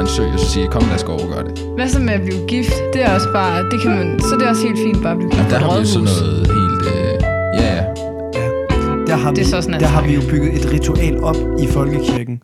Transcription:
0.00 0.77 C#2 medium
0.00 4.14 C#4 soft
0.00 4.15 C#4 medium
0.00 4.15 G4 soft
0.00 1.91 A4 medium
0.00 4.15 A4 medium
0.00 4.15 F#5 soft
0.00 4.16 B5 soft
0.05 closed hi-hat medium
0.43 kick medium
0.43 closed hi-hat soft
0.80 1.90 E2 medium
0.80 1.04 A2 soft
0.80 1.04 G3 medium
0.80 1.04 C#4 medium
0.80 1.03 F#4 medium
0.80 snare medium
0.80 closed hi-hat medium
1.18 closed hi-hat soft
1.56 closed hi-hat soft
1.93 3.02 F#2 medium
1.93 kick medium
1.93 closed hi-hat medium
2.31 closed hi-hat soft
2.68 3.06 C5 medium
2.68 kick medium
2.68 closed hi-hat soft
3.06 4.16 G2 medium
3.06 3.29 A2 soft
3.06 3.29 G3 soft
3.06 3.29 C#4 soft
3.06 3.28 F#4 soft
3.06 3.44 A4 medium
3.06 snare medium
3.06 closed hi-hat medium
3.44 closed hi-hat soft
3.48 3.82 A4 medium
3.82 closed hi-hat soft
3.87 4.21 G4 medium
4.18 5.28 A2 medium
4.18 8.66 C#4 medium
4.18 8.66 C#4 soft
4.18 8.66 F#4 soft
4.18 8.66 G4 soft
4.18 8.66 A4 medium
4.18 8.67 B5 soft
4.18 kick medium
4.18 closed hi-hat medium
4.23 4.94 A4 medium
4.57 closed hi-hat soft
4.94 kick medium
4.94 closed hi-hat soft
5.31 6.42 G2 medium
5.31 5.55 A2 soft
5.31 5.55 G3 medium
5.31 5.54 C#4 medium
5.31 5.54 F#4 medium
5.31 snare medium
5.31 closed hi-hat medium
5.70 closed hi-hat medium
6.07 closed hi-hat soft
6.45 7.54 F#2 medium
6.45 kick medium
6.45 closed hi-hat medium
6.49 6.83 A4 medium
6.83 7.21 C5 medium
6.83 closed hi-hat medium
7.20 8.31 E5 medium
7.20 kick medium
7.20 closed hi-hat soft
7.57 8.67 E2 medium
7.57 7.81 A2 soft
7.57 7.81 G3 soft
7.57 7.80 C#4 soft
7.57 7.80 F#4 soft
7.57 snare medium
7.57 closed hi-hat medium
7.96 closed hi-hat soft
8.33 8.70 C5 medium
8.33 closed hi-hat soft
8.70 9.80 D2 medium
8.70 8.92 D3 medium
8.70 12.17 C4 soft
8.70 8.93 C4 medium
8.70 12.17 C4 medium
8.70 12.17 E4 soft
8.70 12.17 E4 medium
8.70 12.17 F#4 medium
8.70 12.17 F#4 soft
8.70 8.93 F#4 medium
8.70 9.08 A4 medium
8.70 12.17 B4 medium
8.70 8.93 B4 medium
8.70 12.17 B4 soft
8.70 kick medium
8.70 closed hi-hat medium
9.08 9.83 F#4 medium
9.08 closed hi-hat medium
9.46 kick medium
9.46 closed hi-hat soft
9.83 10.92 C2 medium
9.83 10.07 D3 soft
9.83 10.07 C4 soft
9.83 10.06 F#4 medium
9.83 10.06 B4 medium
9.83 snare medium
9.83 closed hi-hat medium
10.21 closed hi-hat soft
10.59 closed hi-hat soft
10.95 12.05 A1 medium
10.95 kick medium
10.95 closed hi-hat medium
11.34 closed hi-hat soft
11.70 kick medium
11.70 closed hi-hat soft
12.07 12.17 G1 medium
12.07 12.17 D3 soft
12.07 12.17 C4 soft
12.07 12.17 F#4 medium
12.07 12.17 B4 medium
12.07 snare loud
12.07 closed hi-hat medium

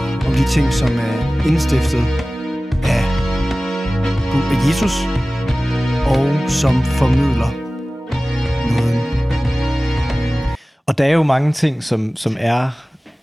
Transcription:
0.00 0.18 A#1 loud
0.00 0.11 F#3 loud
0.00 0.19 F#3 medium
0.00 0.12 C#4 medium
0.00 0.19 C#4 medium
0.00 0.12 E4 medium
0.00 0.19 E4 medium
0.00 0.13 A#4 loud
0.00 0.19 A#4 loud
0.19 0.70 B1 loud
0.19 1.28 F#3 loud
0.19 1.28 B3 medium
0.19 2.83 B3 medium
0.19 1.29 D#4 medium
0.19 2.83 D#4 medium
0.19 2.83 A#4 medium
0.19 1.29 A#4 loud
0.19 cajon bass loud
0.54 cajon slap soft
0.74 0.86 A#1 loud
0.87 cajon slap loud
1.21 2.15 C#2 loud
1.21 cajon slap soft
1.39 1.50 F#3 loud
1.39 1.51 B3 medium
1.39 1.52 D#4 medium
1.39 1.53 A#4 loud
1.39 cajon bass medium
1.51 2.45 F#3 medium
1.51 2.45 B3 medium
1.51 2.46 D#4 medium
1.51 2.46 A#4 loud
1.51 cajon slap medium
1.86 cajon bass loud
2.19 cajon slap loud
2.53 cajon slap soft
2.72 2.85 E1 medium
2.72 cajon bass medium
2.84 3.33 F#1 loud
2.84 3.92 F#3 loud
2.84 5.46 F#3 medium
2.84 5.46 C#4 medium
2.84 3.92 C#4 loud
2.84 5.46 E4 medium
2.84 3.93 E4 loud
2.84 5.46 A#4 medium
2.84 3.93 A#4 loud
2.84 cajon bass loud
3.18 cajon bass medium
3.38 3.50 A#1 medium
3.51 cajon slap loud
3.85 4.83 G#1 medium
3.85 cajon slap soft
4.02 4.14 F#3 loud
4.02 4.15 C#4 medium
4.02 4.16 E4 medium
4.02 4.17 A#4 loud
4.15 5.39 F#3 loud
4.15 5.40 C#4 medium
4.15 5.40 E4 medium
4.15 5.41 A#4 loud
4.15 cajon bass loud
4.50 cajon slap soft
4.69 cajon slap soft
4.83 5.13 F#1 loud
4.83 cajon slap loud
5.15 5.46 A#1 loud
5.15 cajon bass medium
5.47 5.97 B1 loud
5.47 6.55 F#3 loud
5.47 6.56 B3 medium
5.47 8.10 B3 medium
5.47 6.56 D#4 loud
5.47 8.10 D#4 loud
5.47 8.10 A#4 medium
5.47 6.57 A#4 loud
5.47 cajon bass loud
5.82 cajon slap soft
6.02 6.14 A#1 loud
6.14 cajon slap loud
6.48 7.43 C#2 medium
6.48 cajon slap soft
6.66 6.78 F#3 medium
6.66 6.78 B3 medium
6.66 6.79 D#4 medium
6.66 6.80 A#4 loud
6.66 cajon bass medium
6.79 7.46 F#3 medium
6.79 7.46 B3 medium
6.79 7.46 D#4 medium
6.79 7.47 A#4 loud
6.79 cajon slap medium
7.00 cajon slap soft
7.13 cajon bass loud
8.10 8.61 B1 loud
8.10 9.19 D#3 medium
8.10 9.19 B3 medium
8.10 9.20 C#4 medium
8.10 9.20 A#4 loud
8.10 cajon bass loud
8.46 cajon bass medium
8.65 8.77 C#2 medium
8.78 cajon slap loud
9.12 10.06 B1 medium
9.29 9.41 D#3 medium
9.29 9.42 B3 medium
9.29 9.43 C#4 medium
9.29 9.44 A#4 loud
9.29 cajon bass medium
9.42 10.55 D#3 loud
9.42 10.55 B3 loud
9.42 10.55 C#4 medium
9.42 10.55 A#4 loud
9.42 cajon bass loud
9.96 cajon bass medium
9.96 cajon slap soft
10.10 10.41 A#1 medium
10.10 cajon slap loud
10.44 10.55 A#1 loud

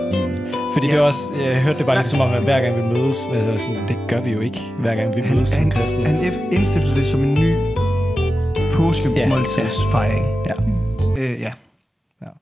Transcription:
0.00 0.52 G2 medium
0.00 1.32 F3 medium
0.00 1.72 B3 medium
0.00 0.10 D5 medium
0.13 2.23 D4 medium
0.13 0.24 C5 medium
0.53 2.12 G2 medium
0.53 2.14 B4 medium
1.33 2.23 F3 medium
1.74 2.23 B3 soft
2.13 3.73 G2 medium
2.13 2.91 G4 medium
2.54 4.94 C4 medium
2.94 4.55 G3 medium
2.94 3.71 A4 medium
3.35 3.56 D4 soft
3.56 5.44 E4 soft
3.74 5.35 G2 medium
4.56 6.16 G3 medium
4.95 5.44 C4 soft
5.36 6.34 G1 medium
5.36 6.97 G2 medium
5.76 8.18 B3 medium
5.76 6.52 F#4 medium
6.16 7.78 A3 medium
6.56 7.22 G1 medium
6.56 8.66 D4 soft
6.56 6.95 G4 medium
6.96 7.36 G4 medium
7.36 7.70 A1 medium
7.36 7.74 A4 medium
7.77 8.10 F#1 medium
7.77 9.37 A3 medium
7.77 8.16 B4 medium
8.17 8.50 E1 medium
8.17 8.97 B3 medium
8.17 8.28 G4 medium
8.56 9.56 G1 medium
8.56 10.18 G2 medium
8.56 9.27 A4 medium
8.98 11.16 C4 medium
9.31 9.36 D5 medium
9.37 10.97 A3 medium
9.37 10.54 C5 medium
9.78 10.44 G1 medium
9.78 11.16 E4 medium
10.59 10.91 A1 medium
10.99 11.16 F#1 medium
10.99 11.16 A3 medium

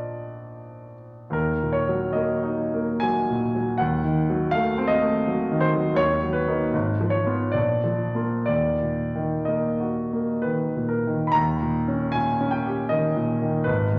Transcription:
0.00 1.28 A#1 soft
0.00 1.29 F3 soft
0.00 1.29 A#3 soft
0.00 1.30 F4 soft
0.00 0.93 D5 soft
0.00 1.37 D#5 medium
1.30 3.74 D#2 soft
1.30 1.74 A#4 medium
1.62 2.04 A#2 soft
1.73 2.14 C#5 medium
1.88 2.32 F#3 soft
2.13 2.62 A#3 soft
2.13 3.02 D#5 soft
2.43 2.92 D#4 soft
2.74 3.19 A#3 soft
3.00 3.45 F#3 soft
3.00 3.79 G#5 medium
3.30 3.71 A#2 soft
3.55 3.80 F#3 soft
3.78 5.93 D#2 medium
3.78 4.52 F#5 medium
4.05 4.44 D#3 soft
4.30 4.68 F#3 soft
4.51 4.93 A3 soft
4.51 4.89 F5 medium
4.78 5.17 C4 soft
4.87 5.61 D#5 medium
5.02 5.41 A3 soft
5.27 5.65 F#3 soft
5.52 5.89 D#3 soft
5.61 5.97 C5 medium
5.76 5.99 F#3 soft
5.95 6.69 D#2 medium
5.95 6.34 C#5 medium
6.23 6.63 F#3 soft
6.33 7.12 B4 medium
6.47 6.71 A#3 soft
6.47 6.71 D#4 soft
6.73 7.52 G#1 medium
7.01 7.44 F3 soft
7.10 7.53 C#5 medium
7.26 7.52 B3 soft
7.26 7.52 F4 soft
7.52 8.45 A#1 soft
7.52 8.44 D5 medium
7.84 8.35 F3 soft
8.15 8.45 A#3 soft
8.15 8.45 F4 soft
8.46 11.31 D#2 soft
8.46 9.47 D5 medium
8.82 9.35 A#2 soft
9.15 9.68 D#3 soft
9.45 10.00 A#3 soft
9.45 10.90 D#5 soft
9.80 10.32 F#4 soft
10.13 10.63 A#3 soft
10.42 10.95 D#3 soft
10.42 10.90 B4 medium
10.76 11.25 A#2 soft
10.89 11.27 A#4 soft
11.07 11.35 D#3 soft
11.27 11.35 B5 soft
11.32 13.63 D#2 medium
11.32 12.13 A#5 medium
11.62 12.04 A#2 soft
11.88 12.30 C#4 soft
12.12 12.56 A#2 soft
12.12 12.52 G#5 medium
12.41 12.82 C#4 soft
12.51 12.91 G5 medium
12.66 13.07 G4 soft
12.89 13.32 D#3 soft
12.89 13.66 D#5 medium
13.16 13.57 A#2 soft
13.42 13.67 D#3 soft
13.64 13.98 G#1 medium
13.64 13.98 B4 medium
13.92 13.98 D#2 soft

